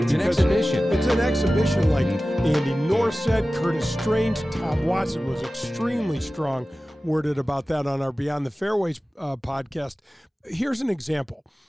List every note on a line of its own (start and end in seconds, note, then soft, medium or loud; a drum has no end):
0.00 0.21 A#2 medium
0.00 0.31 D3 medium
0.00 0.31 A#3 medium
0.00 0.36 A#3 medium
0.00 0.32 C4 medium
0.00 0.32 A#4 loud
0.00 0.36 C5 medium
0.00 0.36 D5 medium
0.00 0.35 A5 medium
0.00 closed hi-hat medium
0.21 0.34 F2 medium
0.37 0.52 D2 loud
0.37 1.46 D3 medium
0.37 1.39 F3 medium
0.37 1.46 C4 medium
0.37 1.40 C4 medium
0.37 1.40 D4 medium
0.37 3.24 F4 medium
0.37 1.41 A4 medium
0.37 0.93 C5 loud
0.37 kick loud
0.37 closed hi-hat medium
0.74 closed hi-hat medium
0.93 1.49 D2 medium
0.93 1.10 D5 loud
1.11 1.82 D5 loud
1.11 clap loud
1.11 closed hi-hat medium
1.45 1.61 G1 loud
1.45 3.20 F3 medium
1.45 3.26 G3 medium
1.45 3.20 A#3 medium
1.45 3.26 A#3 medium
1.45 3.21 C4 medium
1.45 3.21 A#4 loud
1.45 6.13 C5 medium
1.45 6.13 A5 medium
1.45 closed hi-hat medium
1.65 2.03 G1 medium
1.65 closed hi-hat soft
1.83 2.57 C5 loud
1.83 kick loud
1.83 closed hi-hat medium
2.02 2.15 G2 loud
2.19 closed hi-hat medium
2.38 2.51 A#1 loud
2.55 2.92 A#4 loud
2.55 clap loud
2.55 closed hi-hat medium
2.91 3.05 G2 loud
2.91 3.06 A4 loud
2.91 closed hi-hat medium
3.09 3.27 C5 medium
3.27 3.41 A#1 loud
3.27 6.09 D3 medium
3.27 6.14 A#3 medium
3.27 6.10 A#3 medium
3.27 6.10 C4 medium
3.27 3.84 A#4 loud
3.27 6.11 C5 loud
3.27 6.14 D5 medium
3.27 kick loud
3.27 closed hi-hat medium
3.63 closed hi-hat medium
3.81 4.36 A#1 medium
3.81 4.37 D5 loud
3.81 clap soft
3.99 clap loud
3.99 closed hi-hat medium
4.35 4.50 F1 loud
4.35 4.69 A4 medium
4.35 closed hi-hat medium
4.54 5.10 A#1 medium
4.54 closed hi-hat soft
4.71 5.44 A#4 medium
4.71 kick loud
4.71 closed hi-hat medium
5.08 5.22 A#2 medium
5.08 closed hi-hat medium
5.27 5.40 F1 medium
5.44 6.01 C5 loud
5.44 clap loud
5.44 closed hi-hat medium
5.63 5.99 A#2 loud
5.80 closed hi-hat medium
5.99 6.12 F2 loud
5.99 6.17 D5 loud
6.15 6.30 D2 loud
6.15 7.24 D3 medium
6.15 7.17 F3 medium
6.15 7.18 C4 medium
6.15 7.24 C4 medium
6.15 7.18 D4 medium
6.15 9.03 F4 medium
6.15 7.19 A4 medium
6.15 7.21 C5 loud
6.15 kick loud
6.15 closed hi-hat medium
6.35 clap soft
6.53 closed hi-hat medium
6.72 7.27 D2 medium
6.89 clap loud
6.89 closed hi-hat medium
7.24 7.39 G1 loud
7.24 8.98 F3 medium
7.24 9.04 G3 medium
7.24 9.04 A#3 medium
7.24 8.99 A#3 medium
7.24 8.99 C4 medium
7.24 8.66 A#4 medium
7.24 9.00 A#4 loud
7.24 9.04 C5 medium
7.24 9.04 A5 medium
7.24 closed hi-hat medium
7.43 7.57 G1 medium
7.43 kick medium
7.43 closed hi-hat soft
7.61 7.88 D2 medium
7.61 kick loud
7.61 closed hi-hat medium
7.98 8.11 G2 medium
7.98 closed hi-hat medium
8.34 clap loud
8.34 closed hi-hat medium
8.70 closed hi-hat medium
8.88 9.01 D2 loud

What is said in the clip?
It's an exhibition. It's an exhibition, like Andy North said, Curtis Strange, Tom Watson was extremely strong worded about that on our Beyond the Fairways uh, podcast. Here's an example